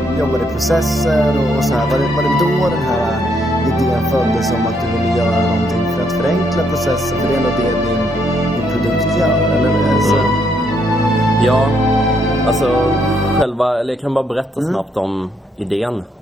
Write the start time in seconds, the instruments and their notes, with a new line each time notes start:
Already playing: double bass section E1, cello section E2, violin section G4 C5 E5
0.00 viola section C4 G4
0.56 double bass section D2, cello section D2, viola section F3 F4, violin section F4 D5 F5
1.15 viola section A3 D4, violin section A4 F5
1.72 viola section F3 F4, violin section F4 D5 B5
2.25 viola section A3 D4, violin section A4 F5
2.74 double bass section E1, cello section E2, viola section G3 G4, violin section G4 C#5 A5
3.24 viola section A3 E4, violin section A4 E5
3.73 viola section G3 G4, violin section G4 C#5 G5
4.23 viola section A3 E4, violin section A4 E5
4.72 double bass section F1, cello section F2, viola section F3 F4, violin section F4 D5 F5
5.22 viola section A3 D4, violin section A4 F5
5.70 viola section F3 F4, violin section F4 D5
6.20 viola section A3 D4, violin section A4 F5
6.69 viola section F3 F4, violin section F4 D5
7.18 viola section A3 D4, violin section A4 F5
7.65 viola section F3 F4, violin section F4 D5
8.13 viola section A3 D4, violin section A4 F5
8.63 double bass section G#1, cello section G#2, viola section E3 B3, violin section B4 E5
9.69 viola section D3 B3, violin section B5
10.20 viola section E3
10.69 double bass section A1, cello section A2, viola section E3, violin section A4 C5 A5
11.19 viola section D3
11.69 viola section C4, violin section E4 G5
12.21 violin section F4
12.70 double bass section G1, cello section G2, viola section E3 E4, violin section G4 C#5 G5
13.26 violin section C#5